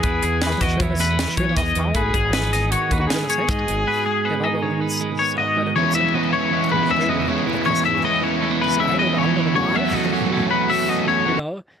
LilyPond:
<<
  \new Staff \with { instrumentName = "Clean electric guitar" } { \time 5/4 \key cis \minor \tempo 4 = 158 b'8 gis'8 b'8 dis''8 cis''8 b'4 cis''8 dis''4 | b'8 gis'8 b'8 dis''8 cis''8 b'4 cis''8 dis''4 | b'8 gis'8 b'8 dis''8 cis''8 b'4 cis''8 dis''4 | cis''8 e''8 dis''8 cis''4 b'8 e''8 dis''8 cis''4 |
cis''8 e''8 dis''8 cis''4 b'8 e''8 dis''8 cis''4 | cis''8 e''8 dis''8 cis''4 b'8 e''8 dis''8 cis''4 | }
  \new Staff \with { instrumentName = "Trumpet" } { \time 5/4 \key cis \minor gis'4. fis'8 e'4. r4. | gis'4 gis'4 fis'8. fis'16 gis'2~ | gis'1 r4 | r1 r4 |
r1 r4 | r1 r4 | }
  \new Staff \with { instrumentName = "Overdriven electric guitar" } { \time 5/4 \key cis \minor r1 r4 | r1 r4 | r1 r4 | <e gis cis' e'>8 <gis cis' e'>8 <e gis cis' e'>8 <e gis cis' e'>8 <e gis cis' e'>8 <e gis cis' e'>8 <e gis cis' e'>8 <gis cis' e'>8 <e gis cis' e'>8 <gis cis' e'>8 |
<e gis cis' e'>8 <gis cis' e'>8 <e gis cis' e'>8 <e gis cis' e'>8 <e gis cis' e'>8 <e gis cis' e'>8 <e gis cis' e'>8 <gis cis' e'>8 <e gis cis' e'>8 <gis cis' e'>8 | <fis a cis' fis'>8 <a cis' fis'>8 <fis a cis' fis'>8 <fis a cis' fis'>8 <fis a cis' fis'>8 <fis a cis' fis'>8 <fis a cis' fis'>8 <a cis' fis'>8 <fis a cis' fis'>8 <a cis' fis'>8 | }
  \new Staff \with { instrumentName = "Clean electric guitar" } { \clef bass \time 5/4 \key cis \minor << { e'4 a16 b16 e'4 a16 b8. a16 b16 gis'4 | <gis b dis' fis'>4 a16 b16 dis'4 dis'4 b8 fis'4 | fis'4 b8 dis'4 dis'4 b8 fis'4 | r4 b4 b4. b4. |
r4 b4 a16 b4~ b16 b4. | r4 a4 a8 b4 a4. | } \\ { <e, e>8 e4. b,4 e4 e,8 e8 | gis,8 gis4. dis4 gis4 gis,8 gis8 | gis,8 gis4. dis4 gis4 gis,8 gis8 | e,8 e4 e4. e4 e,8 e8 |
e,8 e4 e4. e4 e,8 e8 | e,8 fis4 fis4. fis4 e,8 fis8 | } >> }
  \new Staff \with { instrumentName = "Fingered electric bass" } { \clef bass \time 5/4 \key cis \minor e,8 e,4 e,8 e,4. e8 e,8 e,8 | gis,,8 gis,,2 dis,8 r4 gis,8 gis,,8 | r1 r4 | r1 r4 |
r1 r4 | r1 r4 | }
  \new DrumStaff \with { instrumentName = "Drums" } \drummode { \time 5/4 <hh bd>8 hh8 <hh sn>8 <hh bd sn>8 <hh bd>8 <hh sn>8 <hh sn>8 <hh bd>8 <hh bd sn>8 hh8 | <hh bd>8 <hh bd>8 <hh sn>8 <hh sn>8 hh8 <hh bd>8 <hh sn>8 hh8 <hh bd>8 hh8 | r4 r4 r4 r4 r4 | r4 r4 r4 r4 r4 |
r4 r4 r4 r4 r4 | r4 r4 r4 r4 r4 | }
>>